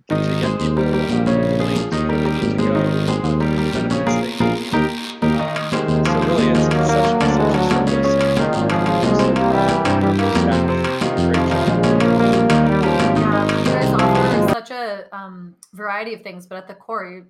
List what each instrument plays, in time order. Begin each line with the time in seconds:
0.10 tuba G#1, grand piano D#3 D#4 D#5, high conga, long guiro
0.27 high conga
0.43 grand piano G#3 G#4 C5, high conga, short guiro
0.59 tuba D#2, short guiro
0.77 grand piano G3 G4 A#4, high conga, long guiro
0.93 grand piano G3 G4 A#4, high conga
1.09 tuba A#1, high conga, short guiro
1.26 grand piano C#3 C#4 C#5, high conga, short guiro
1.43 high conga, long guiro
1.59 grand piano F3 F4 G#4, high conga
1.76 high conga, short guiro
1.92 tuba D#2, grand piano D#3 D#4 D#5, high conga, short guiro
2.09 grand piano G3 G4 A#4, high conga, long guiro
2.25 grand piano G3 G4 A#4, high conga
2.41 tuba G#1, high conga, short guiro
2.58 grand piano G#3 G#4 C5, high conga, short guiro
2.75 grand piano D#3 D#4 D#5, high conga, long guiro
2.91 high conga
3.08 grand piano G#3 G#4 C5, high conga, short guiro
3.23 tuba D#2, short guiro
3.40 grand piano G3 G4 A#4, high conga, long guiro
3.57 grand piano G3 G4 A#4, high conga
3.73 tuba A#1, high conga, short guiro
3.90 grand piano C#3 C#4 C#5, high conga, short guiro
4.06 tuba A#1, grand piano F4 G#4 A#4, high conga, long guiro
4.39 tuba A#1, grand piano F4 G#4 A#4, high conga, long guiro
4.72 tuba D#2, grand piano D#4 G4 A#4, high conga, long guiro
5.22 tuba D#2, grand piano D#4 G4 A#4, high conga, long guiro
5.38 grand piano D#3 D#4 D#5, high conga, long guiro
5.56 high conga, high timbale
5.72 trombone section C3 D#3, grand piano G#3 G#4 C5, high conga, high timbale, low timbale, short guiro
5.88 tuba D#2, short guiro
6.05 trombone section C3 F3, grand piano G#3 G#4 C5, high timbale, long guiro
6.22 grand piano G#3 G#4 C5, high conga, high timbale
6.38 tuba D#2, trombone section F3 G#3, high conga, low timbale, short guiro
6.55 grand piano D#3 D#4 D#5, high conga, high timbale, short guiro
6.71 trombone section F#3 A#3, high timbale, long guiro
6.88 grand piano F#3 F#4 A#4, trombone section F#3 A#3, high conga
7.04 high conga, high timbale, low timbale, short guiro
7.20 tuba D2, grand piano D3 D4 D5, high conga, high timbale, short guiro
7.37 trombone section E3 G#3, grand piano F#3 F#4 A4, high conga, long guiro
7.54 trombone section D3 F#3, grand piano F#3 F#4 A4, high conga, high timbale
7.70 tuba C#2, high conga, high timbale, low timbale, short guiro
7.87 grand piano C#3 C#4 C#5, high conga, short guiro
8.03 grand piano C#3 C#4 C#5, high conga, long guiro
8.21 high timbale
8.37 trombone section A#2 D#3, grand piano F3 F4 G#4, high conga, high timbale, low timbale, short guiro
8.53 tuba G#1, short guiro
8.70 trombone section C#3 F3, grand piano F3 F4 G#4, high conga, high timbale, long guiro
8.86 grand piano F3 F4 G#4, high conga, high timbale
9.03 tuba C2, trombone section F3 G#3, high conga, low timbale, short guiro
9.19 grand piano C3 C4 C5, high conga, high timbale, short guiro
9.36 trombone section G3 A#3, high conga, high timbale, long guiro
9.52 grand piano E3 E4 G4, trombone section E3 G3, high conga
9.69 high conga, high timbale, low timbale, short guiro
9.85 tuba G2, grand piano C3 C4 C5, high timbale, short guiro
10.01 grand piano E3 E4 G4, trombone section E3 G3, high conga, long guiro
10.18 grand piano E3 E4 G4, trombone section G3 A#3, high conga, high timbale
10.35 tuba F2, high conga, high timbale, low timbale, short guiro
10.51 grand piano C3 C4 C5, high conga, short guiro
10.68 grand piano C3 C4 C5, high conga, long guiro
10.85 high conga, high timbale
11.01 trombone section C3 D#3, grand piano D#3 D#4 F4, high conga, high timbale, low timbale, short guiro
11.17 tuba F2, short guiro
11.34 trombone section C3 F3, grand piano D#3 D#4 F4, high conga, high timbale, long guiro
11.51 grand piano D#3 D#4 F4, high conga, high timbale
11.67 tuba A#1, trombone section F3 G#3, high conga, low timbale, short guiro
11.83 grand piano C#3 C#4 C#5, high conga, high timbale, short guiro
12.00 trombone section F3 A#3, high timbale, long guiro
12.17 grand piano F3 F4 A#4, trombone section G3 A#3, high conga
12.33 high conga, high timbale, low timbale, short guiro
12.49 tuba D#2, grand piano D#3 D#4 D#5, high conga, high timbale, short guiro
12.66 trombone section D#3 G3, grand piano G3 G4 A#4, high conga, long guiro
12.83 trombone section C#3 F3, grand piano G3 G4 A#4, high conga, high timbale
12.99 tuba G#1, high conga, high timbale, low timbale, short guiro
13.15 grand piano D#3 D#4 D#5, high conga, short guiro
13.32 grand piano D#3 D#4 D#5, high conga, long guiro
13.49 high conga, high timbale
13.65 trombone section C3 D#3, grand piano G#3 G#4 C5, high conga, high timbale, low timbale, short guiro
13.81 tuba C2, short guiro
13.98 trombone section C3 F3, grand piano G#3 G#4 C5, high conga, high timbale, long guiro
14.15 grand piano G#3 G#4 C5, high conga, high timbale
14.31 tuba G#1, trombone section F3 G#3, high conga, low timbale, short guiro
14.48 grand piano D#3 D#4 D#5, trombone section D#3 G3, high conga, high timbale, short guiro